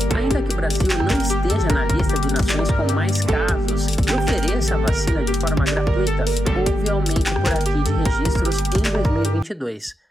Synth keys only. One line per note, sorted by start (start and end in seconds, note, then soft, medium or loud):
0.11 0.28 A4 medium
0.31 0.48 G4 medium
0.51 1.06 G4 medium
1.10 1.28 A#4 medium
1.30 1.48 G4 loud
1.50 1.67 A4 medium
1.70 1.87 A#4 loud
1.89 2.07 A#4 medium
2.09 2.65 G4 medium
2.69 2.87 A#4 medium
2.89 3.07 G4 medium
3.28 3.46 A4 loud
3.49 3.66 G4 medium
3.68 4.24 G4 medium
4.28 4.46 A#4 medium
4.48 4.66 G4 medium
4.68 4.85 A4 medium
4.88 5.05 A#4 loud
5.08 5.25 A#4 medium
5.27 5.83 G4 medium
5.87 6.05 A#4 medium
6.07 6.24 A4 medium
6.26 6.44 A#4 medium
6.46 6.64 A4 loud
6.66 6.84 G4 medium
6.86 7.42 G4 medium
7.46 7.64 A#4 medium
7.66 7.83 G4 medium
7.86 8.03 A4 medium
8.05 8.23 A#4 loud
8.25 8.43 A#4 medium
8.45 9.01 G4 medium
9.05 9.22 A#4 medium
9.25 9.42 G4 medium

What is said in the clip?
Ainda que o Brasil não esteja na lista de nações com mais casos e ofereça a vacina de forma gratuita, houve aumento por aqui de registros em 2022.